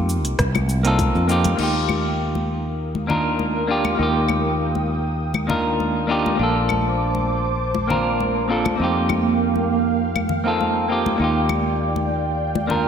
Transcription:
0.00 0.25 F2 medium
0.00 0.64 A#3 medium
0.00 0.65 C4 medium
0.00 0.66 D#4 medium
0.00 0.67 F4 medium
0.00 0.68 G4 medium
0.09 cabasa medium
0.25 0.38 C2 loud
0.25 closed hi-hat medium
0.25 cabasa soft
0.39 1.09 C2 medium
0.39 kick loud
0.39 cross-stick medium
0.39 closed hi-hat soft
0.39 cabasa soft
0.55 high conga medium
0.55 cabasa soft
0.55 claves medium
0.69 cabasa medium
0.83 1.25 A#3 medium
0.83 1.26 C4 medium
0.83 1.26 D#4 medium
0.83 1.26 F4 medium
0.83 1.27 A4 medium
0.83 closed hi-hat medium
0.83 cabasa soft
0.99 kick loud
0.99 closed hi-hat soft
0.99 high conga medium
0.99 cabasa soft
1.15 1.54 F2 medium
1.15 cabasa soft
1.27 1.54 A#3 medium
1.27 1.55 C4 medium
1.27 1.56 D#4 medium
1.27 1.56 F4 medium
1.27 cabasa medium
1.31 1.57 G4 medium
1.44 closed hi-hat medium
1.44 high conga loud
1.44 cabasa soft
1.55 3.96 D#2 medium
1.55 3.04 A#3 medium
1.55 1.59 D4 medium
1.55 6.35 A#4 medium
1.55 6.35 F5 medium
1.55 6.35 G5 medium
1.55 6.35 D#6 medium
1.55 crash medium
1.59 3.06 D#4 medium
1.59 3.07 F4 medium
1.59 3.08 G4 medium
1.89 high conga medium
1.89 claves medium
2.35 high conga medium
2.95 high conga medium
3.07 3.65 A#3 medium
3.07 3.65 D4 medium
3.07 3.66 D#4 medium
3.07 3.66 F4 medium
3.07 3.67 A#4 medium
3.07 low conga medium
3.39 high conga medium
3.67 3.94 A#3 medium
3.67 3.95 D4 medium
3.67 3.96 F4 medium
3.67 3.97 G4 medium
3.85 high conga medium
3.85 claves medium
3.95 5.44 A#3 medium
3.95 5.46 D#4 medium
3.99 6.36 D#2 medium
3.99 5.47 F4 medium
3.99 5.48 G4 medium
4.28 high conga medium
4.28 claves medium
4.75 high conga medium
5.34 high conga medium
5.34 claves medium
5.47 6.05 A#3 medium
5.47 6.05 D4 medium
5.47 6.06 D#4 medium
5.47 6.06 F4 medium
5.47 6.07 A#4 medium
5.47 low conga medium
5.80 high conga medium
6.07 6.34 A#3 medium
6.07 6.35 D4 medium
6.07 6.36 D#4 medium
6.07 6.36 F4 medium
6.11 6.37 G4 medium
6.26 high conga medium
6.35 8.76 A#1 medium
6.35 7.84 A#3 medium
6.35 6.39 C4 medium
6.35 7.86 D4 medium
6.40 7.87 F4 medium
6.40 7.88 A4 medium
6.40 8.77 C5 medium
6.40 8.77 A5 medium
6.40 8.77 D6 medium
6.69 high conga medium
6.69 claves medium
7.15 high conga medium
7.74 high conga medium
7.87 8.45 A#3 medium
7.87 8.46 C4 medium
7.87 8.46 D4 medium
7.87 8.46 F4 medium
7.87 8.47 A#4 medium
7.87 low conga medium
8.20 high conga medium
8.48 8.75 A#3 medium
8.48 8.76 C4 medium
8.48 8.76 D4 medium
8.48 8.77 F4 medium
8.48 8.77 A4 medium
8.65 high conga medium
8.65 claves soft
8.76 11.17 F2 medium
8.76 10.24 A#3 medium
8.76 10.25 C4 medium
8.76 10.26 D#4 medium
8.80 11.17 A#3 medium
8.80 10.27 F4 medium
8.80 10.28 G4 medium
8.80 11.17 F5 medium
8.80 12.88 G5 medium
9.09 high conga medium
9.09 claves medium
9.56 high conga medium
10.16 high conga medium
10.16 claves medium
10.29 low conga medium
10.44 10.85 A#3 medium
10.44 10.86 C4 medium
10.44 10.86 D#4 medium
10.44 10.87 F4 medium
10.44 10.87 A4 medium
10.61 high conga medium
10.88 11.15 A#3 medium
10.88 11.16 C4 medium
10.88 11.16 D#4 medium
10.88 11.17 F4 medium
10.88 11.17 G4 medium
11.06 high conga medium
11.16 12.88 D#2 medium
11.16 12.64 A#3 medium
11.16 11.19 D4 medium
11.16 12.66 D#4 medium
11.16 12.88 D5 medium
11.16 12.88 F5 medium
11.22 12.67 F4 medium
11.22 12.68 G4 medium
11.49 high conga medium
11.49 claves medium
11.96 high conga medium
12.55 high conga medium
12.67 12.88 A#3 medium
12.67 12.88 D4 medium
12.67 12.88 F4 medium
12.67 12.88 A#4 medium
12.67 low conga medium

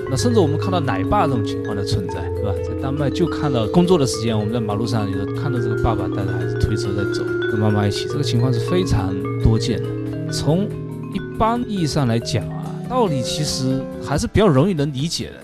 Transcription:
0.07 2.02 G#2 medium
0.19 0.42 G#4 medium
0.31 0.46 A#4 medium
0.47 0.70 G#4 medium
0.62 0.85 C#4 medium
0.77 0.90 C4 medium
0.90 1.13 C#4 medium
1.04 1.27 G#4 medium
1.20 1.43 C#4 medium
1.36 1.57 G#4 medium
1.49 1.63 A#4 medium
1.65 1.86 G#4 medium
1.79 1.92 A#4 medium
1.94 2.07 G#4 medium
2.09 4.09 F2 medium
2.22 2.45 A4 medium
2.37 2.50 B4 medium
2.52 2.74 A4 medium
2.67 2.89 D#4 medium
2.82 2.95 C#4 medium
2.97 3.19 D#4 medium
3.12 3.34 A4 medium
3.27 3.48 D#4 medium
3.40 3.63 A4 medium
3.54 3.68 B4 medium
3.69 3.92 A4 medium
3.83 3.97 B4 soft
3.99 4.12 A4 medium
4.14 5.25 A#2 medium
4.28 4.50 G#4 medium
4.41 4.55 A#4 medium
4.56 4.79 G#4 medium
4.70 4.93 C#4 medium
4.84 4.98 C4 medium
5.00 5.22 C#4 medium
5.13 5.27 G#4 medium
5.28 6.11 A#2 medium
5.43 5.65 F4 medium
5.57 5.70 G4 medium
5.71 5.93 F4 medium
5.84 6.07 D#4 medium
6.00 6.13 C#4 medium
6.13 8.08 A#2 medium
6.28 6.51 F#4 medium
6.41 6.56 G#4 medium
6.56 6.79 F#4 medium
6.69 6.93 F4 medium
6.85 6.99 D#4 medium
6.98 7.21 F4 medium
7.12 7.36 F#4 medium
7.28 7.50 F4 medium
7.42 7.65 F#4 medium
7.56 7.70 G#4 medium
7.70 7.92 F#4 medium
7.83 7.97 G#4 medium
7.96 8.11 F#4 medium
8.10 9.21 A#2 medium
8.24 8.48 G#4 medium
8.39 8.54 A#4 medium
8.53 8.77 G#4 medium
8.68 8.91 C#4 medium
8.82 8.97 C4 medium
8.97 9.20 C#4 medium
9.10 9.25 G#4 medium
9.24 10.10 A#2 medium
9.40 9.63 G#4 medium
9.56 9.70 A#4 medium
9.69 9.93 G#4 medium
9.84 10.07 D#4 medium
9.98 10.13 C#4 soft
10.13 12.17 D#3 medium
10.29 10.52 F#4 medium
10.44 10.58 G#4 medium
10.58 10.82 F#4 soft
10.74 10.97 C4 medium
10.89 11.03 A#3 soft
11.03 11.26 C4 medium
11.19 11.41 F#4 medium
11.32 11.55 C4 medium
11.47 11.70 F#4 medium
11.62 11.77 G#4 medium
11.77 12.00 F#4 medium
11.93 12.07 G#4 soft
12.08 12.22 F#4 medium
12.22 14.16 D#3 medium
12.37 12.59 C4 medium
12.51 12.74 F#3 medium
12.66 12.88 F#4 soft
12.80 13.02 F#3 medium
12.94 13.16 C4 medium
13.08 13.30 C5 medium
13.24 13.46 F#4 medium
13.38 13.60 F#3 medium
13.52 13.74 C4 medium
13.66 13.88 C5 medium
13.81 14.03 C4 medium
13.95 14.16 F#4 medium
14.08 14.16 C4 medium

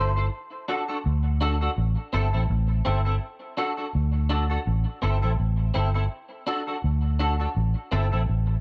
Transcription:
0.00 0.28 G1 medium
0.00 0.10 E4 medium
0.00 0.10 A4 loud
0.00 0.11 C5 medium
0.16 0.25 E4 medium
0.16 0.25 A4 medium
0.16 0.25 C5 medium
0.68 0.82 D4 medium
0.68 0.83 F#4 medium
0.68 0.83 A4 loud
0.88 0.98 D4 medium
0.88 0.97 F#4 medium
0.88 0.97 A4 medium
1.06 1.67 D2 loud
1.41 1.55 D4 medium
1.41 1.55 F#4 medium
1.41 1.55 A4 medium
1.61 1.70 D4 medium
1.61 1.70 F#4 medium
1.61 1.70 A4 medium
1.78 1.95 A1 loud
2.13 2.31 G1 loud
2.13 2.27 C4 medium
2.13 2.27 E4 medium
2.13 2.28 A4 loud
2.33 2.47 A1 medium
2.33 2.42 C4 medium
2.33 2.42 E4 medium
2.33 2.42 A4 medium
2.50 2.81 A1 loud
2.85 3.17 G1 medium
2.85 2.99 C4 medium
2.85 3.00 E4 medium
2.85 3.00 A4 medium
3.05 3.15 C4 medium
3.05 3.14 E4 medium
3.05 3.14 A4 medium
3.57 3.71 D4 medium
3.57 3.72 F#4 medium
3.57 3.72 A4 loud
3.77 3.87 D4 soft
3.77 3.86 F#4 medium
3.77 3.86 A4 medium
3.95 4.57 D2 loud
4.29 4.44 D4 medium
4.29 4.44 F#4 medium
4.29 4.44 A4 medium
4.50 4.59 D4 soft
4.50 4.59 F#4 medium
4.50 4.58 A4 medium
4.67 4.84 A1 loud
5.02 5.20 G1 loud
5.02 5.16 C4 medium
5.02 5.17 E4 medium
5.02 5.17 A4 medium
5.22 5.37 A1 medium
5.22 5.32 C4 medium
5.22 5.31 E4 medium
5.22 5.31 A4 medium
5.40 5.70 A1 medium
5.74 6.06 G1 medium
5.74 5.88 C4 medium
5.74 5.89 E4 medium
5.74 5.89 A4 medium
5.94 6.04 C4 soft
5.94 6.04 E4 medium
5.94 6.03 A4 medium
6.47 6.61 D4 medium
6.47 6.61 F#4 medium
6.47 6.62 A4 medium
6.67 6.76 D4 soft
6.67 6.76 F#4 medium
6.67 6.76 A4 medium
6.84 7.46 D2 medium
7.19 7.34 D4 medium
7.19 7.34 F#4 medium
7.19 7.34 A4 medium
7.40 7.49 D4 soft
7.40 7.48 F#4 medium
7.40 7.48 A4 medium
7.57 7.74 A1 loud
7.92 8.10 G1 loud
7.92 8.06 C4 medium
7.92 8.06 E4 loud
7.92 8.06 A4 loud
8.12 8.26 A1 medium
8.12 8.21 C4 medium
8.12 8.21 E4 medium
8.12 8.21 A4 medium
8.29 8.60 A1 loud

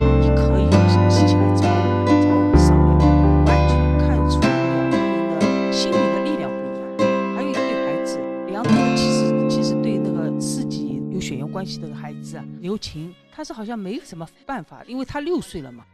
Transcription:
0.00 0.72 C2 medium
0.00 0.71 F3 medium
0.00 0.71 A3 medium
0.00 0.26 D4 medium
0.00 0.72 D4 medium
0.00 0.73 A4 medium
0.00 0.74 C5 medium
0.05 0.49 C4 medium
0.28 0.82 D4 medium
0.50 0.82 C4 medium
0.72 2.50 G2 medium
0.72 2.52 F3 medium
0.72 1.17 G3 medium
0.72 1.18 D4 medium
0.72 1.17 F4 medium
0.72 1.38 G4 medium
0.72 1.15 B4 medium
0.95 1.83 B3 medium
1.16 1.61 D4 medium
1.16 1.62 D4 soft
1.16 1.62 F4 soft
1.16 1.62 B4 soft
1.40 2.52 G4 medium
1.62 2.08 G3 medium
1.62 2.05 D4 medium
1.62 2.08 D4 medium
1.62 2.07 F4 medium
1.62 2.05 B4 medium
1.85 2.29 B3 medium
2.07 2.98 D4 medium
2.07 3.01 D4 medium
2.07 3.00 F4 medium
2.07 2.99 B4 medium
2.30 2.74 B3 medium
2.53 4.39 D2 medium
2.53 4.53 F3 medium
2.53 3.22 G4 medium
2.76 3.68 B3 soft
3.00 3.45 D4 medium
3.00 3.46 D4 soft
3.00 3.47 F4 soft
3.00 3.47 B4 medium
3.23 4.53 G4 medium
3.46 4.41 G3 medium
3.46 4.43 D4 medium
3.46 3.92 D4 medium
3.46 4.43 F4 medium
3.46 4.43 B4 medium
3.70 4.16 B3 medium
3.94 4.53 D4 soft
4.18 4.52 B3 medium
4.42 4.92 C3 medium
4.42 4.92 E3 medium
4.42 4.92 G3 medium
4.42 4.92 C4 medium
4.42 4.91 E4 medium
4.42 4.90 C5 medium
4.91 5.39 G3 soft
4.91 5.41 C4 soft
4.91 5.41 E4 medium
4.91 5.42 C5 medium
5.41 5.93 G3 medium
5.41 5.93 C4 medium
5.41 5.92 E4 medium
5.41 5.91 C5 medium
5.92 7.00 G3 soft
5.92 7.00 C4 soft
5.92 6.99 E4 medium
5.92 6.98 C5 soft
6.99 7.52 G3 soft
6.99 7.53 C4 soft
6.99 7.54 E4 soft
6.99 7.54 C5 medium
7.54 8.68 G3 medium
7.54 8.69 C4 medium
7.54 8.69 E4 medium
7.54 8.70 C5 medium
8.64 12.56 D3 medium
8.69 12.60 A3 medium
8.69 12.64 C4 medium
8.76 12.67 F4 medium
8.76 12.70 C5 medium

